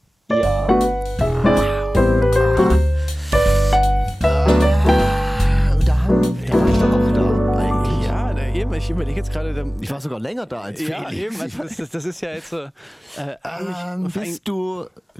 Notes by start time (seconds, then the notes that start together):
0.31 D5
0.43 G1, open hi-hat
0.68 A3 B3 D4 F#4 B4 F#5
0.81 closed hi-hat
1.05 open hi-hat
1.19 E1 G#4 E5, open hi-hat
1.44 G#3 C4 D4 E4 G#4 D5
1.57 G1, closed hi-hat
1.94 A1 G3 B3 C4 E4 G4 C5, open hi-hat
2.22 B4
2.32 G4 C5, closed hi-hat
2.57 A2 F#3 A3 C4 F#4, open hi-hat
2.70 D2, open hi-hat
3.08 closed hi-hat
3.32 G#1 B4 D5, kick, ride
3.46 G1
3.73 F#5
3.83 closed hi-hat
4.08 muted upright bass stroke, open hi-hat
4.21 D2 B4 E5, open hi-hat
4.46 F#3 A3 B3 D4, snare
4.60 D5, closed hi-hat
4.84 F#3 A3 B3 E4, open hi-hat
4.89 B4 G5
4.99 G1, open hi-hat
5.40 F#1, closed hi-hat
5.81 B1, open hi-hat
6.09 F#3 A3 B3 D4
6.23 closed hi-hat
6.51 G2 F#3 A3 B3 E4, open hi-hat
6.56 G2
6.65 G1 F#3, kick, splash
6.73 A3
6.81 B3
7.13 D4
7.20 F#4
7.29 A4
7.38 D5
7.48 F#5
7.59 A5
7.71 D6